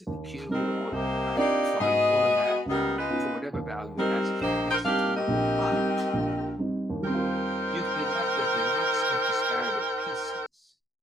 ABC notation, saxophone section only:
X:1
M:4/4
L:1/8
Q:"Swing" 1/4=137
K:Eb
V:1 name="Saxophone section"
z2 [G,CEB]2 [B,EGc]2 [B,EGd]2 | [_C_GAe]4 [=G,CEB] [A,EF_c]2 z | z2 [G,CEB]2 [B,EGc] [EBcg] [DGBf] [CGBe]- | [CGBe]6 z2 |
[EBcg]8- | [EBcg]8 |]